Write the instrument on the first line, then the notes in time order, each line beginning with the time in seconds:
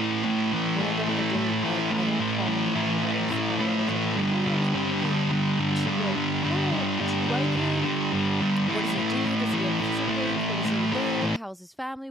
distorted electric guitar
Already playing: A2 E3 A3
0.23 A2 E3 A3
0.52 A2 E3 A3
0.79 A2 E3 A3
1.08 A2 E3 A3
1.35 A2 E3 A3
1.63 A2 E3 A3
1.90 A2 E3 A3
2.20 A2 E3 A3
2.47 A2 E3 A3
2.74 A2 E3 A3
3.03 A2 E3 A3
3.30 A2 E3 A3
3.58 A2 E3 A3
3.88 A2 E3 A3
4.16 G2 D3 G3
4.45 G2 D3 G3
4.73 G2 D3 G3
5.02 G2 D3 G3
5.30 G2 D3 G3
5.59 G2 D3 G3
5.86 G2 D3 G3
6.14 G2 D3 G3
6.43 G2 D3 G3
6.72 G2 D3 G3
7.00 G2 D3 G3
7.28 G2 D3 G3
7.56 G2 D3 G3
7.84 G2 D3 G3
8.12 G2 D3 G3
8.41 G2 D3 G3
8.68 A2 E3 A3
8.96 A2 E3 A3
9.25 A2 E3 A3
9.52 A2 E3 A3
9.80 A2 E3 A3
10.09 A2 E3 A3
10.36 A2 E3 A3
10.64 A2 E3 A3
10.92 A2 E3 A3
11.22 A2 E3 A3